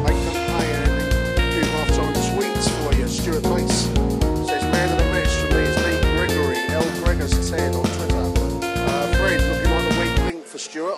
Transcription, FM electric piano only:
0, 0, Header, 1, 2, 480
1, 0, Start_track
1, 0, Key_signature, -5, "minor"
1, 0, Tempo, 517241
1, 75, Time_signature, 4, 2, 24, 8
1, 9557, End_track
2, 0, Start_track
2, 0, Title_t, "FM electric piano"
2, 0, Program_c, 0, 5
2, 0, Control_c, 0, 64, 127
2, 0, Note_on_c, 0, 81, 74
2, 66, Note_on_c, 0, 61, 95
2, 71, Note_on_c, 0, 65, 85
2, 77, Note_on_c, 0, 70, 100
2, 85, Control_c, 0, 64, 0
2, 94, Note_off_c, 0, 81, 0
2, 248, Control_c, 0, 64, 127
2, 882, Note_off_c, 0, 61, 0
2, 885, Note_off_c, 0, 65, 0
2, 888, Note_off_c, 0, 70, 0
2, 1267, Note_on_c, 0, 61, 75
2, 1272, Note_on_c, 0, 65, 68
2, 1278, Note_on_c, 0, 70, 79
2, 1680, Note_off_c, 0, 61, 0
2, 1683, Note_off_c, 0, 65, 0
2, 1686, Note_off_c, 0, 70, 0
2, 1746, Note_on_c, 0, 61, 73
2, 1754, Note_on_c, 0, 65, 65
2, 1758, Note_on_c, 0, 70, 78
2, 1955, Note_off_c, 0, 61, 0
2, 1959, Note_off_c, 0, 65, 0
2, 1961, Note_off_c, 0, 70, 0
2, 1990, Note_on_c, 0, 56, 80
2, 1992, Note_on_c, 0, 58, 71
2, 1996, Note_on_c, 0, 61, 69
2, 1997, Note_on_c, 0, 66, 74
2, 2000, Note_on_c, 0, 70, 90
2, 2004, Control_c, 0, 64, 0
2, 2151, Control_c, 0, 64, 127
2, 2804, Note_off_c, 0, 56, 0
2, 2805, Note_off_c, 0, 58, 0
2, 2807, Note_off_c, 0, 61, 0
2, 2808, Note_off_c, 0, 66, 0
2, 2809, Note_off_c, 0, 70, 0
2, 3188, Note_on_c, 0, 56, 91
2, 3190, Note_on_c, 0, 58, 84
2, 3194, Note_on_c, 0, 61, 84
2, 3195, Note_on_c, 0, 66, 86
2, 3199, Note_on_c, 0, 70, 101
2, 3601, Note_off_c, 0, 56, 0
2, 3602, Note_off_c, 0, 58, 0
2, 3604, Note_off_c, 0, 61, 0
2, 3605, Note_off_c, 0, 66, 0
2, 3607, Note_off_c, 0, 70, 0
2, 3667, Note_on_c, 0, 56, 86
2, 3671, Note_on_c, 0, 58, 80
2, 3675, Note_on_c, 0, 61, 76
2, 3676, Note_on_c, 0, 66, 76
2, 3679, Note_on_c, 0, 68, 91
2, 3876, Note_off_c, 0, 56, 0
2, 3877, Note_off_c, 0, 58, 0
2, 3880, Note_off_c, 0, 61, 0
2, 3880, Note_off_c, 0, 66, 0
2, 3882, Note_off_c, 0, 68, 0
2, 3907, Note_on_c, 0, 63, 94
2, 3915, Note_on_c, 0, 66, 86
2, 3918, Note_on_c, 0, 70, 108
2, 3928, Control_c, 0, 64, 0
2, 4085, Control_c, 0, 64, 127
2, 4723, Note_off_c, 0, 63, 0
2, 4727, Note_off_c, 0, 66, 0
2, 4729, Note_off_c, 0, 70, 0
2, 5105, Note_on_c, 0, 63, 75
2, 5110, Note_on_c, 0, 66, 73
2, 5116, Note_on_c, 0, 68, 86
2, 5520, Note_off_c, 0, 63, 0
2, 5522, Note_off_c, 0, 66, 0
2, 5525, Note_off_c, 0, 68, 0
2, 5588, Note_on_c, 0, 63, 70
2, 5593, Note_on_c, 0, 66, 65
2, 5599, Note_on_c, 0, 70, 80
2, 5796, Note_off_c, 0, 63, 0
2, 5799, Note_off_c, 0, 66, 0
2, 5802, Note_off_c, 0, 70, 0
2, 5825, Note_on_c, 0, 60, 82
2, 5831, Note_on_c, 0, 65, 75
2, 5837, Note_on_c, 0, 69, 91
2, 5848, Control_c, 0, 64, 0
2, 5993, Control_c, 0, 64, 127
2, 6642, Note_off_c, 0, 60, 0
2, 6645, Note_off_c, 0, 65, 0
2, 6648, Note_off_c, 0, 69, 0
2, 7027, Note_on_c, 0, 60, 91
2, 7031, Note_on_c, 0, 65, 79
2, 7037, Note_on_c, 0, 69, 95
2, 7441, Note_off_c, 0, 60, 0
2, 7442, Note_off_c, 0, 65, 0
2, 7446, Note_off_c, 0, 69, 0
2, 7509, Note_on_c, 0, 60, 83
2, 7512, Note_on_c, 0, 65, 78
2, 7519, Note_on_c, 0, 69, 89
2, 7717, Note_off_c, 0, 60, 0
2, 7718, Note_off_c, 0, 65, 0
2, 7721, Note_off_c, 0, 69, 0
2, 7748, Note_on_c, 0, 60, 75
2, 7756, Note_on_c, 0, 65, 85
2, 7760, Note_on_c, 0, 70, 97
2, 7767, Control_c, 0, 64, 0
2, 7807, Note_on_c, 0, 61, 87
2, 7815, Note_off_c, 0, 60, 0
2, 7945, Control_c, 0, 64, 127
2, 8567, Note_off_c, 0, 65, 0
2, 8570, Note_off_c, 0, 70, 0
2, 8593, Note_off_c, 0, 61, 0
2, 8948, Note_on_c, 0, 61, 75
2, 8953, Note_on_c, 0, 65, 70
2, 8959, Note_on_c, 0, 70, 86
2, 9361, Note_off_c, 0, 61, 0
2, 9364, Note_off_c, 0, 65, 0
2, 9367, Note_off_c, 0, 70, 0
2, 9430, Note_on_c, 0, 61, 73
2, 9436, Note_on_c, 0, 65, 62
2, 9442, Note_on_c, 0, 70, 79
2, 9557, Note_off_c, 0, 61, 0
2, 9557, Note_off_c, 0, 65, 0
2, 9557, Note_off_c, 0, 70, 0
2, 9557, End_track
0, 0, End_of_file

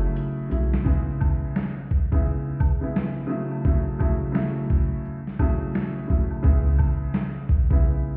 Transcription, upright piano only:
0, 0, Header, 1, 2, 480
1, 0, Start_track
1, 0, Key_signature, 4, "minor"
1, 0, Tempo, 697674
1, 591, Time_signature, 4, 2, 24, 8
1, 5620, End_track
2, 0, Start_track
2, 0, Title_t, "Upright piano"
2, 0, Program_c, 0, 0
2, 0, Note_on_c, 0, 49, 100
2, 0, Note_on_c, 0, 54, 88
2, 0, Note_on_c, 0, 57, 90
2, 0, Note_on_c, 0, 64, 108
2, 322, Note_off_c, 0, 49, 0
2, 325, Note_off_c, 0, 54, 0
2, 328, Note_off_c, 0, 57, 0
2, 331, Note_off_c, 0, 64, 0
2, 341, Note_on_c, 0, 49, 81
2, 347, Note_on_c, 0, 54, 77
2, 354, Note_on_c, 0, 57, 70
2, 359, Note_on_c, 0, 64, 87
2, 570, Note_off_c, 0, 49, 0
2, 574, Note_off_c, 0, 54, 0
2, 578, Note_off_c, 0, 57, 0
2, 580, Note_off_c, 0, 64, 0
2, 580, Note_on_c, 0, 49, 101
2, 586, Note_on_c, 0, 56, 92
2, 592, Note_on_c, 0, 59, 76
2, 598, Note_on_c, 0, 64, 100
2, 1262, Note_off_c, 0, 49, 0
2, 1264, Note_off_c, 0, 56, 0
2, 1268, Note_off_c, 0, 59, 0
2, 1270, Note_off_c, 0, 64, 0
2, 1457, Note_on_c, 0, 49, 92
2, 1463, Note_on_c, 0, 56, 74
2, 1469, Note_on_c, 0, 59, 79
2, 1475, Note_on_c, 0, 64, 94
2, 1768, Note_off_c, 0, 49, 0
2, 1771, Note_off_c, 0, 56, 0
2, 1774, Note_off_c, 0, 59, 0
2, 1777, Note_off_c, 0, 64, 0
2, 1933, Note_on_c, 0, 49, 79
2, 1939, Note_on_c, 0, 56, 81
2, 1945, Note_on_c, 0, 59, 87
2, 1951, Note_on_c, 0, 64, 93
2, 2237, Note_off_c, 0, 49, 0
2, 2247, Note_on_c, 0, 49, 97
2, 2253, Note_on_c, 0, 54, 89
2, 2256, Note_off_c, 0, 64, 0
2, 2260, Note_on_c, 0, 57, 84
2, 2266, Note_on_c, 0, 64, 100
2, 2271, Note_off_c, 0, 56, 0
2, 2274, Note_off_c, 0, 59, 0
2, 2484, Note_off_c, 0, 49, 0
2, 2487, Note_off_c, 0, 54, 0
2, 2491, Note_off_c, 0, 57, 0
2, 2494, Note_off_c, 0, 64, 0
2, 2509, Note_on_c, 0, 49, 93
2, 2515, Note_on_c, 0, 54, 86
2, 2521, Note_on_c, 0, 57, 93
2, 2526, Note_on_c, 0, 64, 94
2, 2734, Note_off_c, 0, 49, 0
2, 2738, Note_off_c, 0, 54, 0
2, 2741, Note_off_c, 0, 57, 0
2, 2744, Note_off_c, 0, 64, 0
2, 2744, Note_on_c, 0, 49, 95
2, 2751, Note_on_c, 0, 54, 78
2, 2756, Note_on_c, 0, 57, 81
2, 2762, Note_on_c, 0, 64, 103
2, 2963, Note_off_c, 0, 49, 0
2, 2968, Note_off_c, 0, 54, 0
2, 2973, Note_on_c, 0, 49, 94
2, 2975, Note_off_c, 0, 57, 0
2, 2978, Note_on_c, 0, 54, 88
2, 2980, Note_off_c, 0, 64, 0
2, 2985, Note_on_c, 0, 57, 87
2, 2990, Note_on_c, 0, 64, 103
2, 3551, Note_off_c, 0, 49, 0
2, 3553, Note_off_c, 0, 54, 0
2, 3557, Note_off_c, 0, 57, 0
2, 3559, Note_off_c, 0, 64, 0
2, 3712, Note_on_c, 0, 49, 99
2, 3718, Note_on_c, 0, 54, 87
2, 3724, Note_on_c, 0, 57, 92
2, 3730, Note_on_c, 0, 64, 103
2, 4162, Note_off_c, 0, 49, 0
2, 4165, Note_off_c, 0, 54, 0
2, 4168, Note_off_c, 0, 57, 0
2, 4171, Note_off_c, 0, 64, 0
2, 4181, Note_on_c, 0, 49, 76
2, 4187, Note_on_c, 0, 54, 75
2, 4193, Note_on_c, 0, 57, 71
2, 4199, Note_on_c, 0, 64, 85
2, 4411, Note_off_c, 0, 49, 0
2, 4415, Note_off_c, 0, 54, 0
2, 4418, Note_off_c, 0, 57, 0
2, 4420, Note_off_c, 0, 64, 0
2, 4421, Note_on_c, 0, 49, 100
2, 4427, Note_on_c, 0, 56, 91
2, 4432, Note_on_c, 0, 59, 78
2, 4439, Note_on_c, 0, 64, 100
2, 5102, Note_off_c, 0, 49, 0
2, 5105, Note_off_c, 0, 56, 0
2, 5108, Note_off_c, 0, 59, 0
2, 5111, Note_off_c, 0, 64, 0
2, 5300, Note_on_c, 0, 49, 89
2, 5305, Note_on_c, 0, 56, 74
2, 5311, Note_on_c, 0, 59, 80
2, 5317, Note_on_c, 0, 64, 96
2, 5609, Note_off_c, 0, 49, 0
2, 5612, Note_off_c, 0, 56, 0
2, 5615, Note_off_c, 0, 59, 0
2, 5618, Note_off_c, 0, 64, 0
2, 5620, End_track
0, 0, End_of_file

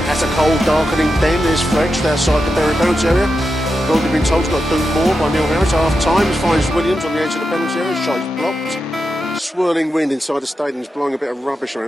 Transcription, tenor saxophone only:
0, 0, Header, 1, 2, 480
1, 0, Start_track
1, 0, Key_signature, -1, "minor"
1, 0, Tempo, 556070
1, 46, Time_signature, 4, 2, 24, 8
1, 8102, End_track
2, 0, Start_track
2, 0, Title_t, "Tenor saxophone"
2, 0, Program_c, 0, 66
2, 70, Note_on_c, 0, 62, 99
2, 323, Note_on_c, 0, 64, 98
2, 336, Note_off_c, 0, 62, 0
2, 545, Note_off_c, 0, 64, 0
2, 571, Note_on_c, 0, 65, 99
2, 798, Note_on_c, 0, 67, 112
2, 811, Note_off_c, 0, 65, 0
2, 1043, Note_on_c, 0, 69, 112
2, 1056, Note_off_c, 0, 67, 0
2, 1529, Note_on_c, 0, 60, 90
2, 1542, Note_off_c, 0, 69, 0
2, 1747, Note_off_c, 0, 60, 0
2, 2013, Note_on_c, 0, 62, 94
2, 2243, Note_on_c, 0, 64, 103
2, 2256, Note_off_c, 0, 62, 0
2, 2469, Note_on_c, 0, 65, 107
2, 2482, Note_off_c, 0, 64, 0
2, 2698, Note_off_c, 0, 65, 0
2, 2720, Note_on_c, 0, 67, 118
2, 2928, Note_off_c, 0, 67, 0
2, 2946, Note_on_c, 0, 64, 102
2, 3194, Note_on_c, 0, 62, 97
2, 3207, Note_off_c, 0, 64, 0
2, 3430, Note_on_c, 0, 60, 87
2, 3443, Note_off_c, 0, 62, 0
2, 3652, Note_off_c, 0, 60, 0
2, 3657, Note_on_c, 0, 60, 85
2, 3907, Note_on_c, 0, 62, 94
2, 3920, Note_off_c, 0, 60, 0
2, 4372, Note_off_c, 0, 62, 0
2, 4377, Note_on_c, 0, 59, 85
2, 4595, Note_off_c, 0, 59, 0
2, 4612, Note_on_c, 0, 60, 93
2, 4843, Note_on_c, 0, 62, 84
2, 4856, Note_off_c, 0, 60, 0
2, 5313, Note_off_c, 0, 62, 0
2, 5318, Note_on_c, 0, 60, 82
2, 5545, Note_off_c, 0, 60, 0
2, 5558, Note_on_c, 0, 60, 81
2, 5785, Note_off_c, 0, 60, 0
2, 5793, Note_on_c, 0, 62, 93
2, 6011, Note_off_c, 0, 62, 0
2, 6016, Note_on_c, 0, 64, 88
2, 6250, Note_on_c, 0, 65, 98
2, 6263, Note_off_c, 0, 64, 0
2, 6496, Note_off_c, 0, 65, 0
2, 6501, Note_on_c, 0, 67, 102
2, 6747, Note_on_c, 0, 64, 95
2, 6760, Note_off_c, 0, 67, 0
2, 7082, Note_off_c, 0, 64, 0
2, 7224, Note_on_c, 0, 60, 81
2, 7456, Note_off_c, 0, 60, 0
2, 7466, Note_on_c, 0, 60, 89
2, 7578, Note_off_c, 0, 60, 0
2, 7708, Note_on_c, 0, 64, 103
2, 7949, Note_on_c, 0, 65, 105
2, 7962, Note_off_c, 0, 64, 0
2, 8102, Note_off_c, 0, 65, 0
2, 8102, End_track
0, 0, End_of_file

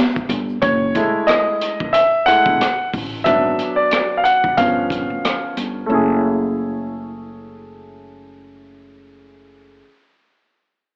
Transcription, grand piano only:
0, 0, Header, 1, 2, 480
1, 0, Start_track
1, 0, Tempo, 659341
1, 454, Time_signature, 4, 2, 24, 8
1, 7977, End_track
2, 0, Start_track
2, 0, Title_t, "Grand piano"
2, 0, Program_c, 0, 0
2, 449, Note_on_c, 0, 73, 77
2, 690, Note_on_c, 0, 56, 49
2, 696, Note_on_c, 0, 57, 46
2, 700, Note_on_c, 0, 64, 57
2, 924, Note_on_c, 0, 75, 85
2, 946, Note_off_c, 0, 73, 0
2, 1383, Note_off_c, 0, 56, 0
2, 1386, Note_off_c, 0, 57, 0
2, 1388, Note_off_c, 0, 64, 0
2, 1403, Note_on_c, 0, 76, 94
2, 1423, Note_off_c, 0, 75, 0
2, 1644, Note_on_c, 0, 78, 110
2, 1652, Note_on_c, 0, 56, 50
2, 1654, Note_on_c, 0, 57, 43
2, 1656, Note_off_c, 0, 76, 0
2, 1659, Note_on_c, 0, 64, 54
2, 1868, Note_off_c, 0, 56, 0
2, 1870, Note_off_c, 0, 57, 0
2, 1873, Note_off_c, 0, 64, 0
2, 2100, Note_off_c, 0, 78, 0
2, 2360, Note_on_c, 0, 76, 84
2, 2367, Note_on_c, 0, 54, 51
2, 2372, Note_on_c, 0, 59, 47
2, 2376, Note_on_c, 0, 62, 57
2, 2737, Note_on_c, 0, 74, 79
2, 2757, Note_off_c, 0, 76, 0
2, 3039, Note_on_c, 0, 77, 66
2, 3052, Note_off_c, 0, 74, 0
2, 3085, Note_on_c, 0, 78, 90
2, 3088, Note_off_c, 0, 77, 0
2, 3301, Note_off_c, 0, 54, 0
2, 3304, Note_off_c, 0, 59, 0
2, 3306, Note_off_c, 0, 62, 0
2, 3312, Note_off_c, 0, 78, 0
2, 3330, Note_on_c, 0, 77, 87
2, 3333, Note_on_c, 0, 53, 49
2, 3338, Note_on_c, 0, 59, 47
2, 3343, Note_on_c, 0, 61, 56
2, 4022, Note_off_c, 0, 77, 0
2, 4264, Note_off_c, 0, 53, 0
2, 4267, Note_off_c, 0, 59, 0
2, 4268, Note_on_c, 0, 57, 67
2, 4269, Note_off_c, 0, 61, 0
2, 4288, Note_on_c, 0, 61, 63
2, 4305, Note_on_c, 0, 64, 59
2, 4325, Note_on_c, 0, 68, 77
2, 7111, Note_off_c, 0, 57, 0
2, 7131, Note_off_c, 0, 61, 0
2, 7149, Note_off_c, 0, 64, 0
2, 7168, Note_off_c, 0, 68, 0
2, 7977, End_track
0, 0, End_of_file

